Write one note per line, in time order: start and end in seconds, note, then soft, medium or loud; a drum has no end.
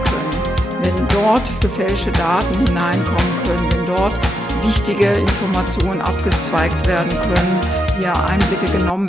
0.00 0.16 G#3 medium
0.00 1.58 G#3 medium
0.00 0.16 C4 medium
0.00 0.29 C4 medium
0.00 0.16 F4 medium
0.00 0.16 G#4 medium
0.00 0.28 C5 loud
0.00 1.58 C5 medium
0.00 1.60 D#5 medium
0.00 1.58 C6 medium
0.00 downlifter medium
0.06 0.12 F3 medium
0.06 kick loud
0.06 snare loud
0.06 clap loud
0.06 closed hi-hat medium
0.06 cabasa soft
0.19 0.28 F3 loud
0.19 0.55 G#3 loud
0.19 0.55 C4 medium
0.19 0.55 F4 medium
0.19 0.55 G4 loud
0.19 closed hi-hat soft
0.32 0.43 F1 loud
0.32 0.38 C4 loud
0.32 1.33 C4 medium
0.32 1.32 C5 loud
0.32 open hi-hat loud
0.32 cabasa medium
0.45 0.56 F1 medium
0.45 0.55 F3 loud
0.45 closed hi-hat medium
0.45 cabasa soft
0.58 0.64 F3 medium
0.58 0.81 G#3 medium
0.58 0.81 C4 medium
0.58 0.81 F4 medium
0.58 0.81 G#4 medium
0.58 kick loud
0.58 closed hi-hat medium
0.58 cabasa soft
0.71 0.81 F3 loud
0.71 closed hi-hat soft
0.84 0.95 F2 medium
0.84 1.20 G#3 medium
0.84 1.20 C4 medium
0.84 0.90 C4 loud
0.84 1.20 F4 medium
0.84 1.20 G#4 loud
0.84 open hi-hat loud
0.84 cabasa medium
0.97 1.08 C2 medium
0.97 1.07 F3 loud
0.97 closed hi-hat medium
0.97 cabasa soft
1.10 1.16 F3 medium
1.10 kick loud
1.10 snare loud
1.10 clap loud
1.10 closed hi-hat medium
1.10 cabasa soft
1.23 1.33 F3 loud
1.23 1.40 G#3 medium
1.23 1.40 C4 medium
1.23 1.40 F4 medium
1.23 1.40 G#4 medium
1.23 closed hi-hat soft
1.23 cabasa soft
1.36 1.47 F1 loud
1.36 1.42 C4 loud
1.36 open hi-hat loud
1.36 cabasa medium
1.49 1.60 F1 medium
1.49 1.59 F3 loud
1.49 closed hi-hat medium
1.49 cabasa soft
1.62 1.68 F3 medium
1.62 2.11 A#3 medium
1.62 5.76 A#4 medium
1.62 2.16 A#4 loud
1.62 5.76 C#5 medium
1.62 5.76 F5 medium
1.62 3.69 C#6 medium
1.62 kick loud
1.62 closed hi-hat medium
1.62 cabasa soft
1.75 1.85 F3 loud
1.75 closed hi-hat soft
1.88 1.99 A#1 loud
1.88 2.24 A#2 medium
1.88 2.24 A#3 medium
1.88 1.94 C#4 loud
1.88 2.24 C#4 medium
1.88 2.24 F4 medium
1.88 2.24 A#4 medium
1.88 open hi-hat loud
1.88 cabasa medium
2.01 2.12 A#1 medium
2.01 2.11 F3 loud
2.01 closed hi-hat medium
2.01 cabasa soft
2.14 2.20 F3 medium
2.14 2.64 C#4 medium
2.14 2.66 C#5 loud
2.14 kick loud
2.14 snare loud
2.14 clap loud
2.14 closed hi-hat medium
2.14 cabasa soft
2.28 2.64 A#2 loud
2.28 2.37 F3 loud
2.28 2.64 A#3 medium
2.28 2.64 C#4 medium
2.28 2.64 F4 medium
2.28 2.64 G#4 loud
2.28 closed hi-hat soft
2.41 2.51 A#1 loud
2.41 2.46 C#4 loud
2.41 open hi-hat loud
2.41 cabasa medium
2.54 2.65 A#1 medium
2.54 2.63 F3 loud
2.54 closed hi-hat medium
2.54 cabasa soft
2.67 2.90 A#2 medium
2.67 2.72 F3 medium
2.67 2.90 A#3 medium
2.67 2.90 C#4 medium
2.67 2.92 C#4 medium
2.67 2.90 F4 medium
2.67 2.90 A#4 medium
2.67 2.94 C#5 loud
2.67 kick loud
2.67 closed hi-hat medium
2.67 cabasa soft
2.80 2.89 F3 loud
2.80 snare soft
2.80 closed hi-hat soft
2.93 3.04 A#2 medium
2.93 3.29 A#2 medium
2.93 3.29 A#3 medium
2.93 2.99 C#4 loud
2.93 3.29 C#4 medium
2.93 3.18 D#4 medium
2.93 3.29 F4 medium
2.93 3.29 A#4 loud
2.93 3.20 D#5 loud
2.93 open hi-hat loud
2.93 cabasa medium
3.06 3.17 F2 medium
3.06 3.15 F3 loud
3.06 closed hi-hat medium
3.06 cabasa soft
3.19 3.44 C4 medium
3.19 3.43 C5 loud
3.19 kick loud
3.19 snare loud
3.19 clap loud
3.19 closed hi-hat medium
3.19 cabasa soft
3.32 3.49 A#2 medium
3.32 3.42 F3 loud
3.32 3.49 A#3 medium
3.32 3.49 C#4 medium
3.32 3.49 F4 medium
3.32 3.49 A#4 medium
3.32 closed hi-hat soft
3.32 cabasa soft
3.45 3.56 A#1 loud
3.45 4.20 A#3 medium
3.45 3.51 C#4 loud
3.45 4.19 A#4 loud
3.45 open hi-hat loud
3.45 cabasa medium
3.58 3.69 A#1 medium
3.58 3.68 F3 loud
3.58 closed hi-hat medium
3.58 cabasa soft
3.71 3.77 F3 medium
3.71 5.78 C6 loud
3.71 kick loud
3.71 closed hi-hat soft
3.71 cabasa soft
3.84 3.94 F3 loud
3.84 closed hi-hat soft
3.97 4.08 A#1 loud
3.97 4.33 A#2 medium
3.97 4.33 A#3 medium
3.97 4.03 C#4 loud
3.97 4.33 C#4 medium
3.97 4.33 F4 medium
3.97 4.33 A#4 medium
3.97 open hi-hat loud
3.97 cabasa medium
4.10 4.21 A#1 medium
4.10 4.20 F3 loud
4.10 closed hi-hat medium
4.10 cabasa soft
4.23 4.29 F3 medium
4.23 4.36 A#3 medium
4.23 4.35 A#4 medium
4.23 kick loud
4.23 snare loud
4.23 clap loud
4.23 closed hi-hat medium
4.23 cabasa soft
4.36 4.72 A#2 loud
4.36 4.46 F3 loud
4.36 4.72 A#3 medium
4.36 4.72 C#4 medium
4.36 4.72 F4 medium
4.36 4.72 G#4 loud
4.36 closed hi-hat soft
4.49 4.60 A#1 loud
4.49 5.24 G#3 medium
4.49 4.55 C#4 loud
4.49 5.24 G#4 medium
4.49 open hi-hat loud
4.49 cabasa medium
4.62 4.73 A#1 medium
4.62 4.72 F3 loud
4.62 closed hi-hat medium
4.62 cabasa soft
4.76 4.98 A#2 medium
4.76 4.81 F3 medium
4.76 4.98 A#3 medium
4.76 4.98 C#4 medium
4.76 4.98 F4 medium
4.76 4.98 A#4 medium
4.76 kick loud
4.76 closed hi-hat soft
4.76 cabasa soft
4.89 4.98 F3 loud
4.89 closed hi-hat soft
5.01 5.12 A#2 medium
5.01 5.07 C#4 loud
5.01 open hi-hat loud
5.01 cabasa medium
5.14 5.25 F2 medium
5.14 5.24 F3 loud
5.14 closed hi-hat medium
5.14 cabasa soft
5.28 5.44 A#2 loud
5.28 5.33 F3 medium
5.28 5.44 A#3 medium
5.28 5.44 C#4 medium
5.28 5.44 F4 medium
5.28 5.44 G#4 loud
5.28 kick loud
5.28 snare loud
5.28 clap loud
5.28 closed hi-hat medium
5.28 cabasa soft
5.41 5.50 F3 loud
5.41 closed hi-hat soft
5.41 cabasa soft
5.54 5.65 A#1 medium
5.54 5.70 D#3 loud
5.54 5.70 A#3 medium
5.54 5.59 C#4 loud
5.54 5.70 C#4 medium
5.54 5.70 F4 medium
5.54 5.70 A#4 loud
5.54 open hi-hat loud
5.54 cabasa medium
5.67 5.78 A#1 medium
5.67 5.76 F3 loud
5.67 closed hi-hat soft
5.67 cabasa soft
5.80 5.86 D#3 medium
5.80 6.29 A#3 medium
5.80 8.90 A#4 medium
5.80 6.34 A#4 loud
5.80 8.90 D#5 medium
5.80 8.90 F5 medium
5.80 7.86 D#6 medium
5.80 kick loud
5.80 closed hi-hat medium
5.80 cabasa soft
5.93 6.02 D#3 loud
5.93 closed hi-hat soft
6.06 6.17 D#2 loud
6.06 6.42 D#3 medium
6.06 6.42 A#3 medium
6.06 6.12 A#3 loud
6.06 6.42 D#4 medium
6.06 6.42 F4 medium
6.06 6.42 A#4 medium
6.06 open hi-hat loud
6.06 cabasa medium
6.18 6.30 D#2 medium
6.18 6.28 D#3 loud
6.18 closed hi-hat medium
6.18 cabasa soft
6.32 6.38 D#3 medium
6.32 6.81 C#4 medium
6.32 6.83 C#5 loud
6.32 kick loud
6.32 snare loud
6.32 clap loud
6.32 closed hi-hat medium
6.32 cabasa soft
6.45 6.55 D#3 loud
6.45 6.81 D#3 loud
6.45 6.81 A#3 medium
6.45 6.81 D#4 medium
6.45 6.81 F4 medium
6.45 6.81 G#4 loud
6.45 closed hi-hat soft
6.58 6.69 D#2 loud
6.58 6.64 A#3 loud
6.58 open hi-hat loud
6.58 cabasa medium
6.71 6.82 D#2 medium
6.71 6.81 D#3 loud
6.71 closed hi-hat medium
6.71 cabasa soft
6.84 6.90 D#3 medium
6.84 7.07 D#3 medium
6.84 7.07 A#3 medium
6.84 7.09 C#4 medium
6.84 7.07 D#4 medium
6.84 7.07 F4 medium
6.84 7.07 A#4 medium
6.84 7.11 C#5 loud
6.84 kick loud
6.84 closed hi-hat medium
6.84 cabasa soft
6.97 7.07 D#3 loud
6.97 snare soft
6.97 closed hi-hat soft
7.10 7.21 D#1 medium
7.10 7.46 D#3 medium
7.10 7.16 A#3 loud
7.10 7.46 A#3 medium
7.10 7.46 D#4 medium
7.10 7.35 D#4 medium
7.10 7.46 F4 medium
7.10 7.46 A#4 loud
7.10 7.37 D#5 loud
7.10 open hi-hat loud
7.10 cabasa medium
7.23 7.34 A#1 medium
7.23 7.33 D#3 loud
7.23 closed hi-hat medium
7.23 cabasa soft
7.36 7.42 D#3 medium
7.36 7.61 F4 medium
7.36 7.63 F5 loud
7.36 kick loud
7.36 snare loud
7.36 clap loud
7.36 closed hi-hat medium
7.36 cabasa soft
7.49 7.66 D#3 medium
7.49 7.59 D#3 loud
7.49 7.66 A#3 medium
7.49 7.66 D#4 medium
7.49 7.66 F4 medium
7.49 7.66 A#4 medium
7.49 closed hi-hat soft
7.49 cabasa soft
7.62 7.73 D#2 medium
7.62 7.68 A#3 loud
7.62 8.37 D#4 medium
7.62 8.43 D#5 loud
7.62 open hi-hat loud
7.62 cabasa medium
7.75 7.86 D#2 medium
7.75 7.85 D#3 loud
7.75 closed hi-hat medium
7.75 cabasa soft
7.88 7.94 D#3 medium
7.88 8.90 F6 medium
7.88 kick loud
7.88 closed hi-hat medium
7.88 cabasa soft
8.01 8.11 D#3 loud
8.01 closed hi-hat soft
8.14 8.25 D#2 loud
8.14 8.51 D#3 medium
8.14 8.20 A#3 loud
8.14 8.51 A#3 medium
8.14 8.51 D#4 medium
8.14 8.51 F4 medium
8.14 8.51 A#4 medium
8.14 open hi-hat loud
8.14 cabasa medium
8.27 8.39 D#2 medium
8.27 8.37 D#3 loud
8.27 closed hi-hat medium
8.27 cabasa soft
8.40 8.46 D#3 medium
8.40 8.65 F4 medium
8.40 8.65 F5 loud
8.40 kick loud
8.40 snare loud
8.40 clap loud
8.40 closed hi-hat medium
8.40 cabasa soft
8.54 8.63 D#3 loud
8.54 8.90 D#3 loud
8.54 8.90 A#3 medium
8.54 8.90 D#4 medium
8.54 8.90 F4 medium
8.54 8.90 G#4 loud
8.54 closed hi-hat soft
8.66 8.78 D#2 medium
8.66 8.72 A#3 loud
8.66 8.90 D#4 medium
8.66 8.90 D#5 loud
8.66 open hi-hat loud
8.66 cabasa medium
8.80 8.90 D#2 medium
8.80 8.89 D#3 loud
8.80 closed hi-hat medium
8.80 cabasa soft